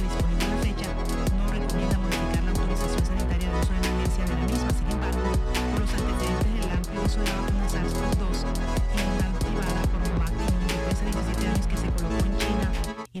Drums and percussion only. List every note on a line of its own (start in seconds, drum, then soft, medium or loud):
0.20 kick loud
0.20 closed hi-hat medium
0.41 clap loud
0.41 closed hi-hat medium
0.62 kick loud
0.62 closed hi-hat medium
0.84 closed hi-hat medium
1.05 closed hi-hat medium
1.09 closed hi-hat medium
1.12 closed hi-hat medium
1.27 kick loud
1.27 closed hi-hat medium
1.48 closed hi-hat medium
1.70 closed hi-hat medium
1.91 kick loud
1.91 closed hi-hat medium
2.12 clap loud
2.12 closed hi-hat medium
2.34 kick loud
2.34 closed hi-hat medium
2.55 kick medium
2.55 closed hi-hat medium
2.77 closed hi-hat medium
2.81 closed hi-hat medium
2.84 closed hi-hat medium
2.98 kick loud
2.98 closed hi-hat medium
3.20 closed hi-hat medium
3.31 kick medium
3.41 closed hi-hat medium
3.62 kick loud
3.62 closed hi-hat medium
3.84 clap loud
3.84 closed hi-hat medium
4.05 kick loud
4.05 closed hi-hat medium
4.27 closed hi-hat medium
4.48 closed hi-hat soft
4.52 closed hi-hat medium
4.55 closed hi-hat medium
4.70 kick loud
4.70 closed hi-hat medium
4.91 closed hi-hat medium
5.12 closed hi-hat medium
5.34 kick loud
5.34 closed hi-hat medium
5.55 clap loud
5.55 closed hi-hat medium
5.77 kick loud
5.77 closed hi-hat medium
5.88 clap soft
5.98 kick medium
5.98 closed hi-hat medium
6.20 closed hi-hat soft
6.23 closed hi-hat medium
6.27 closed hi-hat medium
6.41 kick loud
6.41 closed hi-hat medium
6.62 closed hi-hat medium
6.74 kick medium
6.84 closed hi-hat medium
7.05 kick loud
7.05 closed hi-hat medium
7.27 clap loud
7.27 closed hi-hat medium
7.48 kick loud
7.48 closed hi-hat medium
7.70 closed hi-hat medium
7.91 closed hi-hat soft
7.95 closed hi-hat medium
7.98 closed hi-hat medium
8.12 kick loud
8.12 closed hi-hat medium
8.34 closed hi-hat medium
8.55 closed hi-hat medium
8.77 kick loud
8.77 closed hi-hat medium
8.98 clap loud
8.98 closed hi-hat medium
9.20 kick loud
9.20 closed hi-hat medium
9.41 kick medium
9.41 closed hi-hat medium
9.62 closed hi-hat soft
9.66 closed hi-hat medium
9.70 closed hi-hat medium
9.84 kick loud
9.84 closed hi-hat medium
10.05 closed hi-hat medium
10.17 kick medium
10.27 closed hi-hat medium
10.48 kick loud
10.48 closed hi-hat medium
10.70 clap loud
10.70 closed hi-hat medium
10.91 kick loud
10.91 closed hi-hat medium
11.12 closed hi-hat medium
11.34 closed hi-hat soft
11.38 closed hi-hat medium
11.41 closed hi-hat medium
11.55 kick loud
11.55 closed hi-hat medium
11.77 closed hi-hat medium
11.88 kick medium
11.98 closed hi-hat medium
12.20 kick loud
12.20 closed hi-hat medium
12.41 clap loud
12.41 closed hi-hat medium
12.62 kick loud
12.62 closed hi-hat medium
12.74 clap soft
12.84 closed hi-hat medium